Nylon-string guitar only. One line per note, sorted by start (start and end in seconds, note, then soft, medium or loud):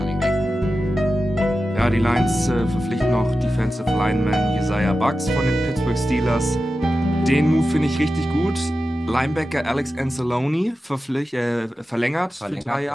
0.00 1.37 G2 medium
0.00 0.61 G3 medium
0.00 2.96 F#4 medium
0.23 1.79 B3 medium
0.62 2.16 E3 medium
0.62 2.17 G3 medium
1.38 2.96 G2 medium
1.79 2.58 B3 medium
2.17 2.96 E3 medium
2.17 3.01 G3 medium
2.59 3.43 B3 medium
3.01 3.88 B2 medium
3.01 6.77 F#4 medium
3.43 5.27 D#4 medium
3.86 6.27 D#3 medium
3.86 6.76 B3 medium
4.79 6.76 F#2 medium
5.28 6.77 D#4 medium
6.28 6.83 D#3 medium
6.82 10.32 E2 medium
6.92 10.42 E3 medium
7.02 10.52 G3 medium
7.12 10.62 B3 medium
7.22 10.72 G4 medium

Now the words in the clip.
Running Back. Mhm. Ja, die Lions äh, verpflichten noch Defensive Lineman Josiah Bucks von den Pittsburgh Steelers. Den Move finde ich richtig gut. Linebacker Alex verpflicht, äh, verlängert, Verlängert, für drei genau.